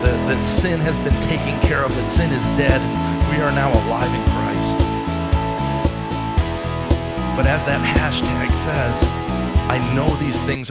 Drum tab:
CC |--------|--------|--------|x-------|
HH |-o-o-o-o|-o-o-o-o|-o-o-o-o|-o-o-o-o|
SD |--o--ooo|--o--ooo|--o---oo|--o---oo|
BD |o-o-o-o-|o-o-o-o-|o-o-o-o-|o-o-o-o-|

CC |--------|
HH |-o-o-o-o|
SD |--o---oo|
BD |o-o-o-o-|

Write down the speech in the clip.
that, that sin has been taken care of, that sin is dead, and we are now alive in Christ. But as that hashtag says, I know these things